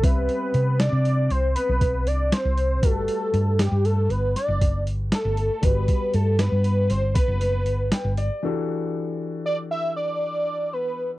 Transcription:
<<
  \new Staff \with { instrumentName = "Analog synth lead" } { \time 11/8 \key g \major \tempo 4 = 118 b'4. d''4 c''8 b'4 d''8 c''4 | a'4. g'8 a'8 b'8 d''4 r8 a'4 | b'4 a'8 b'4 c''8 b'2 r8 | r2 d''8 e''8 d''4. b'8. r16 | }
  \new Staff \with { instrumentName = "Grand piano" } { \time 11/8 \key g \major << { r1 r4. | r1 r4. | r1 r8 g''8 d''8 | r1 r4. | } \\ { <g c' e''>1~ <g c' e''>4. | <g fis' b'>1~ <g fis' b'>4. | <g fis' b'>1~ <g fis' b'>4. | <e d' fis' g' a'>1~ <e d' fis' g' a'>4. | } >> }
  \new Staff \with { instrumentName = "Fingered electric bass" } { \clef bass \time 11/8 \key g \major c,8 r8 c8. c8. c,8 r16 b,,8. c,8 r16 c,8. | g,,8 r8 g,8. g,8. g,,8 r16 fis,,8. g,,8 r16 g,,8 r16 | g,,8 r8 g,8. g,8. g,,8 r16 fis,,8. g,,8 r16 g,,8 r16 | r1 r4. | }
  \new DrumStaff \with { instrumentName = "Drums" } \drummode { \time 11/8 <hh bd>8 hh8 hh8 <hh sn>8 hh8 hh8 hh8 <hh bd>8 hh8 <hh sn>8 hh8 | <hh bd>8 hh8 hh8 <hh sn>8 hh8 hh8 <hh sn>8 <hh bd>8 hh8 <hh sn>8 hh8 | <hh bd>8 <hh bd>8 hh8 <hh sn>8 hh8 <hh sn>8 <hh bd>8 <hh sn>8 hh8 <hh sn>8 hh8 | r4. r4. r4. r4 | }
>>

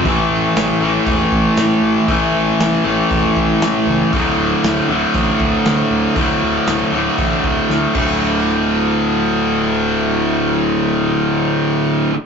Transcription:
<<
  \new Staff \with { instrumentName = "Distorted electric guitar" } { \clef bass \time 4/4 \key a \phrygian \tempo 4 = 118 <a, e a>4. <a, e a>2~ <a, e a>8 | <a, e a>4. <a, e a>2~ <a, e a>8 | <d, a, d>4. <d, a, d>2~ <d, a, d>8 | <d, a, d>4. <d, a, d>2 <d, a, d>8~ |
<d, a, d>1~ | <d, a, d>1 | }
  \new Staff \with { instrumentName = "Distorted electric guitar" } { \clef bass \time 4/4 \key a \phrygian <a, e a>4. <a, e a>2~ <a, e a>8 | <a, e a>4. <a, e a>2~ <a, e a>8 | <d, a, d>4. <d, a, d>2~ <d, a, d>8 | <d, a, d>4. <d, a, d>2 <d, a, d>8~ |
<d, a, d>1~ | <d, a, d>1 | }
  \new Staff \with { instrumentName = "Picked electric bass" } { \clef bass \time 4/4 \key a \phrygian a,,8 a,,8 a,,8 a,,8 e,,8 a,,8 a,8 a,,8 | a,,8 a,,8 a,,8 a,,8 e,,8 a,,8 a,8 cis,8 | d,,8 d,,8 d,,8 d,,8 a,,8 d,,8 d,8 d,,8 | d,,8 d,,8 d,,8 d,,8 a,,8 d,,8 d,8 d,,8~ |
d,,1~ | d,,1 | }
  \new DrumStaff \with { instrumentName = "Drums" } \drummode { \time 4/4 <hho bd>4 <hho sn>4 <hho bd>8 bd8 <hho sn>4 | <hho bd>4 <hho sn>4 <hho bd>8 bd8 <hho sn>4 | <hho bd>4 <hho sn>4 <hho bd>8 bd8 <hho sn>4 | <hho bd>4 <hho sn>4 <hho bd>8 bd8 sn8 <cymc bd>8 |
r4 r4 r4 r4 | r4 r4 r4 r4 | }
>>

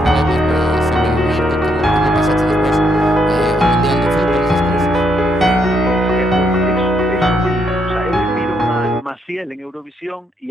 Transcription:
<<
  \new Staff \with { instrumentName = "Grand piano" } { \time 4/4 \key ees \minor \tempo 4 = 133 << { ges''4 r2. | aes''4 r2. | aes''4 r2. | fis''4 r2. |
ges''4 r4 aes''4 aes''4 | } \\ { r8 ges'8 bes'8 ges'8 ges''8 ges'8 bes'8 ges'8 | r8 aes'8 ces''8 aes'8 aes''8 aes'8 ces''8 aes'8 | r8 aes'8 ces''8 aes'8 aes''8 aes'8 ces''8 aes'8 | r8 fis'8 b'8 fis'8 fis''8 fis'8 b'8 fis'8 |
r8 ges'8 des''8 ges'8 r8 aes'8 r8 aes'8 | } >> }
  \new Staff \with { instrumentName = "Grand piano" } { \clef bass \time 4/4 \key ees \minor \tuplet 3/2 { <ees,, ees,>4 ees'8 } r4 \tuplet 3/2 { bes,4 ees'8 } r4 | \tuplet 3/2 { <aes,, aes,>4 ees'8 } r4 \tuplet 3/2 { ees4 ees'8 } r4 | \tuplet 3/2 { bes,,4 d'8 } r4 \tuplet 3/2 { f,4 d'8 } r4 | \tuplet 3/2 { b,,4 dis'8 } r4 \tuplet 3/2 { fis,4 dis'8 } r4 |
bes,,2 \tuplet 3/2 { aes,8 ces'4 bes,8 bes8 d'8 } | }
>>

